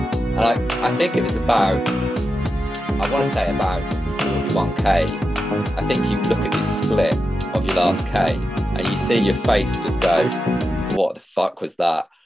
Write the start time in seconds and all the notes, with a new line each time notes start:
Already playing: C#3 G#3 A#3 F#4
0.12 B1 D#3 F#3 B3 D#4 F#4 B4, kick, closed hi-hat
0.42 closed hi-hat
0.56 B1 B3 D#4 F#4 B4, kick
0.71 B2, clap, closed hi-hat
0.85 B2
1.00 closed hi-hat
1.14 B1 B3 D#4 F#4 B4
1.29 D#2, kick, closed hi-hat
1.58 C#2, closed hi-hat
1.73 B3 D#4 F#4 B4
1.87 B1, clap, closed hi-hat
2.02 B3 D#4 F#4 B4
2.16 C#2 C#3 F3 G#3 C#4 F4 G#4, kick, open hi-hat
2.45 kick, closed hi-hat
2.75 closed hi-hat
2.89 C#2 G#3 C#4 F4 G#4, kick
3.04 C#3, clap, closed hi-hat
3.18 C#3
3.33 kick, closed hi-hat
3.47 C#2 G#3 C#4 F4 G#4
3.62 C#2, kick, closed hi-hat
3.91 D#2, kick, closed hi-hat
4.05 G#3 C#4 F4 G#4
4.20 C#2, clap, closed hi-hat
4.35 G#3 C#4 F4 G#4
4.49 A1, open hi-hat
4.78 G#1 D#3 G#3 B3 D#4 G#4, kick, closed hi-hat
5.08 closed hi-hat
5.22 G#1 G#3 B3 D#4 G#4, kick
5.37 G#2, clap, closed hi-hat
5.51 G#2
5.66 kick, closed hi-hat
5.80 G#1 G#3 B3 D#4 G#4
5.95 B1, closed hi-hat
6.24 A#1, closed hi-hat
6.38 G#3 B3 D#4 G#4
6.53 G#1, clap, closed hi-hat
6.68 G#3 B3 D#4 G#4
6.82 G1, open hi-hat
7.11 F#1 C#3 G#3 A#3 C#4 F#4 G#4, kick, closed hi-hat
7.41 closed hi-hat
7.55 F#1 G#3 A#3 C#4 F4, kick
7.70 F#2, clap, closed hi-hat
7.84 F#2
7.99 kick, closed hi-hat
8.13 F#1 G#3 A#3 C#4 F#4
8.28 A#1, kick, closed hi-hat
8.57 G#1, kick, closed hi-hat
8.71 G#3 A#3 C#4 F#4
8.86 F#1, clap, closed hi-hat
9.01 G#3 A#3 C#4 F#4
9.15 C2, open hi-hat
9.44 B1 D#3 F#3 B3 D#4 F#4, kick, closed hi-hat
9.74 closed hi-hat
9.88 B1 F#3 B3 D#4 F#4, kick
10.03 B2, clap, closed hi-hat
10.17 B2
10.32 F5, closed hi-hat
10.46 B1 F#3 B3 D#4 F#4
10.61 D#2 D#5, kick, closed hi-hat
10.90 C#2 F#5, closed hi-hat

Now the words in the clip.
and I, I think it was about, I want to say about 41k. I think you look at your split of your last K and you see your face just go, what the fuck was that?